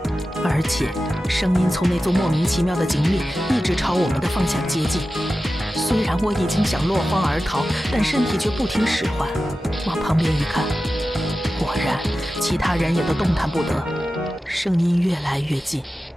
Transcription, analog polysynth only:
\new Staff \with { instrumentName = "Analog polysynth" } { \time 4/4 \key gis \minor \tempo 4 = 100 <dis gis b dis' gis'>8 <dis gis b dis' gis'>8 <dis gis b dis' gis'>8 <dis gis b dis' gis'>8 <dis gis b dis' gis'>8 <dis gis b dis' gis'>8 <dis gis b dis' fis'>8 <dis gis b dis' gis'>8 | <e gis cis' e' gis'>8 <e gis cis' e' gis'>8 <e gis cis' e' gis'>8 <e gis cis' e' b'>8 <e gis cis' e' gis'>8 <e gis cis' e' gis'>8 <e gis cis' e' ais'>8 <e gis cis' e' gis'>8 | <dis gis b dis' gis'>8 <dis gis b dis' fis'>8 <dis gis b dis' b'>8 <dis gis b dis' gis'>8 <dis gis b dis' gis'>8 <dis gis b dis' gis'>8 <dis gis b dis' gis'>8 <dis fis ais dis' fis'>8~ | <dis fis ais dis' fis'>8 <dis fis ais dis' gis'>8 <dis fis ais dis' fis'>8 <dis fis ais dis' fis'>8 <dis fis ais dis' fis'>8 <dis fis ais dis' fis'>8 <dis fis ais dis' gis'>8 <dis fis ais dis' fis'>8 |
<dis gis b dis' gis'>8 <dis gis b dis' gis'>8 <dis gis b dis' ais'>8 <dis gis b dis' gis'>8 <dis gis b dis' ais'>8 <dis gis b dis' gis'>8 <dis gis b dis' gis'>8 <dis gis b dis' gis'>8 | <e gis cis' e' gis'>8 <e gis cis' e' gis'>8 <e gis cis' e' gis'>8 <e gis cis' e' gis'>8 <dis fis ais dis' fis'>8 <dis fis ais dis' gis'>8 <dis fis ais dis' gis'>8 <dis fis ais dis' fis'>8 | }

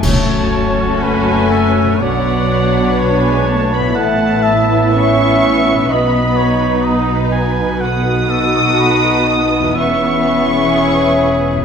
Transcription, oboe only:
\new Staff \with { instrumentName = "Oboe" } { \time 4/4 \key b \dorian \tempo 4 = 62 cis''4 b'8 a'8 d''4 cis''4 | fis''8 e''4. dis''8 cis''8 dis''8 gis''8 | fis''8 a'8 b'8 dis''8 e''8 r8 gis'4 | }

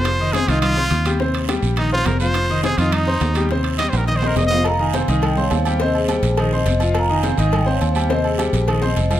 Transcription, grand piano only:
\new Staff \with { instrumentName = "Grand piano" } { \time 4/4 \key f \minor \tempo 4 = 209 <f f' f''>8 <ees ees' ees''>8 <c c' c''>8 <ees ees' ees''>4 <c' c'' c'''>4 <g g' g''>8 | <c c' c''>4 <g g' g''>4 <ees ees' ees''>8 <c' c'' c'''>4 <f f' f''>8~ | <f f' f''>8 <ees ees' ees''>8 <c c' c''>8 <ees ees' ees''>4 <c' c'' c'''>4 <g g' g''>8 | <c c' c''>4 <g g' g''>4 <ees ees' ees''>8 <c' c'' c'''>4 <f f' f''>8 |
r8 <ees ees' ees''>8 <c c' c''>8 <ees ees' ees''>4 <c' c'' c'''>4 <g g' g''>8 | <c c' c''>4 <g g' g''>4 <ees ees' ees''>8 <c' c'' c'''>4 <f f' f''>8~ | <f f' f''>8 <ees ees' ees''>8 <c c' c''>8 <ees ees' ees''>4 <c' c'' c'''>4 <g g' g''>8 | <c c' c''>4 <g g' g''>4 <ees ees' ees''>8 <c' c'' c'''>4 <f f' f''>8 | }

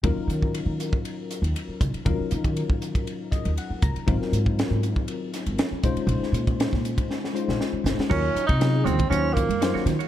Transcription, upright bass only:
\new Staff \with { instrumentName = "Upright bass" } { \clef bass \time 4/4 \key ees \dorian \tempo 4 = 119 ees,16 r16 ees8. ees8 r4 ees,16 r8 des,16 r16 | ees,16 r16 ees8. ees8 r4 ees,16 r8 des,16 r16 | aes,,16 r16 aes,8. aes,8 r4 aes,,16 r8 bes,,16 r16 | bes,,16 r16 bes,8. bes,8 r4 bes,,16 r8 aes,,16 r16 |
ees,8 r16 c8. ees,8 ees,8. ges,8 r16 ees8 | }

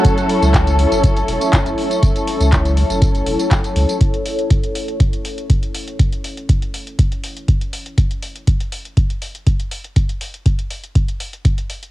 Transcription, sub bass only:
\new Staff \with { instrumentName = "Sub bass" } { \clef bass \time 4/4 \key fis \minor \tempo 4 = 121 fis,,16 r8 cis,4 fis,,8. e,,16 r8 fis,,16 r8 | fis,,16 r8 cis,4 fis,,8. e,,16 r8. cis,16 r16 | r1 | r1 |
r1 | r1 | }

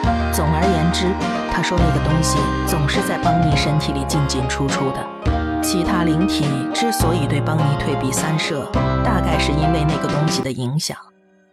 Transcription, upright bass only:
\new Staff \with { instrumentName = "Upright bass" } { \clef bass \time 3/4 \key des \lydian \tempo 4 = 103 ees,2 r4 | c,2 r8 bes,,16 c,16 | des,2 r4 | ees,2 r4 |
bes,,2 r4 | c,2 r4 | }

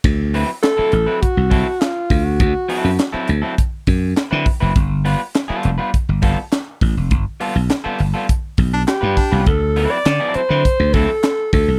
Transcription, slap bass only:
\new Staff \with { instrumentName = "Slap bass" } { \clef bass \time 4/4 \key d \mixolydian \tempo 4 = 102 d,8. r8. a,,16 r8 c,8 r8. d,8 | d,16 r8 fis,16 r8 d,16 r8. fis,8 r16 d16 r16 fis,,16 | g,,8. r8. f,,16 r8 g,,8 r8. a,,16 f,,16 | g,,16 r8 b,,16 r8 g,,16 r8. b,,8 r16 g,16 r16 c,16 |
d,8. r16 d16 r8 d16 r16 d,8 r8. d,16 c,16 | }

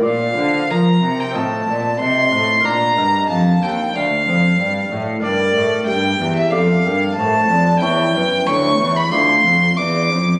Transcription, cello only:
\new Staff \with { instrumentName = "Cello" } { \clef bass \time 4/4 \key bes \major \tempo 4 = 92 bes,8 d8 f8 c8 a,8 bes,8 c8 a,8 | bes,8 g,8 f,8 ees,8 d,8 f,8 g,8 a,8 | \key d \minor g,8 a,8 g,8 e,8 f,8 g,8 a,8 f,8 | e,8 fis,8 d,8 e,8 d,8 f,8 e,8 f,8 | }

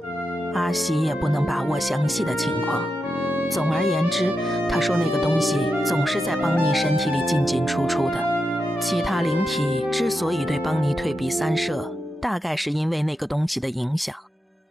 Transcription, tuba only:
\new Staff \with { instrumentName = "Tuba" } { \clef bass \time 6/8 \key bes \minor \tempo 4. = 59 f,4. c,4. | bes,,4. f,,4. | \key bes \major bes,,4. b,,4. | c,4. f,4. |
bes,,4. ees,4. | f,2~ f,8 r8 | }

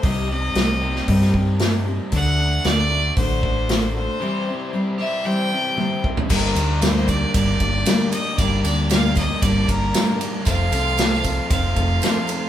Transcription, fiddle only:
\new Staff \with { instrumentName = "Fiddle" } { \time 4/4 \key g \minor \tempo 4 = 115 ees''8 ees''2 r4. | fis''4 d''4 c''4. c''8~ | c''4 r8 e''8 g''4. r8 | bes'4 c''8 d''8 d''4. ees''8 |
d''8 d''8 f''8 ees''8 d''8 bes'4 r8 | f''2 f''2 | }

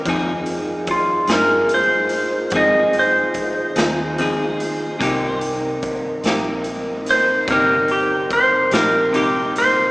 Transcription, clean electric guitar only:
\new Staff \with { instrumentName = "Clean electric guitar" } { \time 12/8 \key c \minor \tempo 4. = 48 <f c' ees' aes'>8 r4 <c' ees' aes'>8 r4 <f c' ees' aes'>8 r4 <c' ees' aes'>8 <f c' ees' aes'>8 r8 | <c bes ees' g'>8 r4 <bes ees' g'>8 r4 <c bes ees' g'>8 r4 <bes ees' g'>8 <c bes ees' g'>8 r8 | }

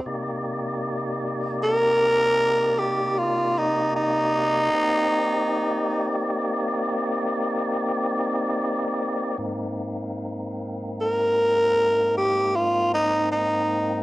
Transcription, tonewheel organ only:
\new Staff \with { instrumentName = "Tonewheel organ" } { \time 12/8 \key c \minor \tempo 4. = 51 <c bes ees' g' d''>1. | <bes c' ees' g' d''>1. | <aes, bes c' ees'>1. | }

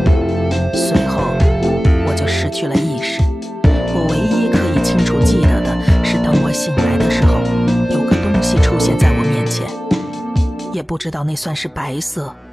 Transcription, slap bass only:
\new Staff \with { instrumentName = "Slap bass" } { \clef bass \time 4/4 \key bes \lydian \tempo 4 = 67 f,,8. r16 c,16 f,,16 f,,8 f,8. r4 r16 | bes,,8. r16 f,16 bes,,16 bes,,8 bes,,8 bes,,8. r16 f,16 bes,,16 | bes,,8. r16 f,16 bes,,16 bes,,8 bes,8. r4 r16 | }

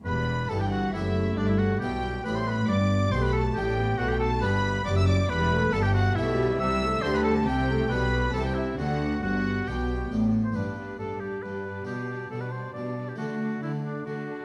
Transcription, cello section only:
\new Staff \with { instrumentName = "Cello section" } { \clef bass \time 3/4 \key g \major \tempo 4 = 137 e,4 g,4 fis,4 | g,4 b,4 a,4 | g,4 b,4 a,4 | b,4 g,4 fis,4 |
e,4 g,4 b,4 | c4 d4 c4 | b,4 c4 d4 | g,4 b,4 a,4 |
g,4 g,4 g,4 | b,4 b,4 b,4 | d4 d4 d4 | }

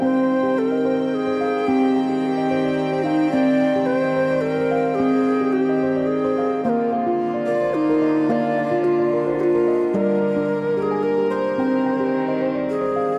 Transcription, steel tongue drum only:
<<
  \new Staff \with { instrumentName = "Steel tongue drum" } { \time 3/4 \key c \minor \tempo 4 = 109 << { <f'' g''>8. r8 ees''8. r8 f''8 | g''8 g''8. ees''8 d''8. f''8 | g''8 g''8. ees''8 d''8. f''8 | g''8. r8 ees''8 d''8. f''8 |
f''8 f''8. d''8 c''8. ees''8 | f''8 f''8. d''8 c''8. ees''8 | d''8 d''8. bes'8 aes''8. c''8 | g''8 g''8. ees''8 d''8. f''8 | } \\ { c'8 r16 g'8 r16 c''8 r16 c''8 r16 | c'8 r16 g'8 r16 c''8 r16 c''8 r16 | c'8 r16 g'8 r16 c''8 r16 c''8 r16 | c'8 r16 g'8 r16 c''8 r16 c''8 r16 |
r8. f'8 r16 bes'8 r16 bes'8 r16 | bes8 r16 f'8 r16 bes'8 r16 bes'8 r16 | r8. d'8 r16 g'8 r16 g'8 r16 | r8. g'8 r16 c''8 r16 c''8 r16 | } >> }
  \new Staff \with { instrumentName = "Steel tongue drum" } { \time 3/4 \key c \minor r2. | r2. | r2. | r2. |
bes2. | r2. | g2. | c'2. | }
>>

